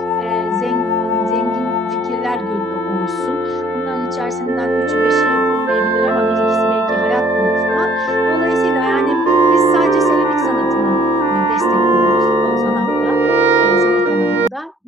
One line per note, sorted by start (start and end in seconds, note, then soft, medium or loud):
0.00 0.48 F2 medium
0.00 1.03 F3 medium
0.00 0.53 C4 soft
0.00 1.04 A4 medium
0.00 3.14 A5 medium
0.63 1.78 F2 medium
0.63 1.95 A3 medium
1.07 2.32 F3 medium
1.07 2.32 A4 medium
1.92 3.04 F2 medium
1.92 2.37 C4 medium
2.35 3.59 F3 medium
2.35 3.21 E4 medium
2.35 3.59 A4 medium
3.19 4.32 F2 medium
3.19 4.08 D4 medium
3.62 4.45 F3 medium
3.62 4.45 A4 medium
4.06 4.47 C4 medium
4.46 5.54 F2 medium
4.46 4.88 C4 medium
4.46 5.64 A4 loud
4.87 5.30 D4 medium
4.87 6.06 A5 medium
4.87 6.06 C6 medium
5.28 5.68 C4 medium
5.67 6.74 F2 medium
5.67 6.86 A3 medium
5.67 6.09 C5 loud
6.08 6.90 E5 loud
6.08 7.26 A5 medium
6.08 7.25 C6 medium
6.87 7.94 F2 medium
6.87 7.90 A3 medium
6.87 7.70 D5 medium
7.28 8.45 A5 medium
7.28 8.45 C6 medium
7.68 8.07 C5 loud
8.07 9.11 F2 medium
8.07 9.23 C4 medium
8.07 8.88 A4 loud
8.48 9.24 A5 medium
8.48 9.24 C6 medium
8.86 9.06 G4 medium
9.08 9.25 E4 medium
9.25 10.29 D2 medium
9.25 10.45 D4 medium
9.25 9.87 F4 loud
9.25 9.64 A#5 medium
9.25 9.64 D6 medium
9.65 10.81 A#5 medium
9.65 10.80 D6 medium
9.86 10.06 G4 loud
10.04 10.23 F4 loud
10.24 10.44 D4 medium
10.43 11.46 D2 medium
10.43 11.33 C4 medium
10.43 11.23 E4 medium
10.83 11.86 A#5 medium
10.83 11.76 D6 medium
11.21 11.62 D4 medium
11.60 12.73 D2 medium
11.60 12.03 A#3 medium
11.60 12.58 F4 loud
12.02 12.46 A3 medium
12.02 13.26 A#5 medium
12.02 13.26 D6 medium
12.45 12.88 A#3 medium
12.87 13.92 D2 medium
12.87 13.30 D4 medium
12.87 14.02 A#4 loud
13.28 13.69 E4 medium
13.28 14.05 A#5 medium
13.28 14.05 D6 medium
13.67 14.05 F4 medium
14.06 14.47 A#2 loud
14.06 14.44 D4 medium
14.06 14.47 A#4 loud
14.44 14.47 C4 medium